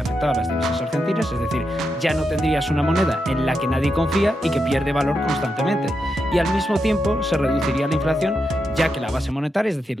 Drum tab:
HH |x-x-xxx-x-x-x-o-|x-x-xxx-x-x-x-o-|x-x-xxx-x-x-x-o-|x-x-xxx-x-xxx-o-|
CP |----x-------x---|----x-------x---|----x-------x---|----x-------x---|
SD |----o-------o---|----o-------o---|----o-------o---|----o-------o---|
BD |o-------o-o---o-|o-----o---o-----|o-------o-o---o-|o-----o---o-----|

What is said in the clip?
ha afectado a las divisas argentinas, es decir, ya no tendrías una moneda en la que nadie confía y que pierde valor constantemente. Y al mismo tiempo se reduciría la inflación, ya que la base monetaria, es decir,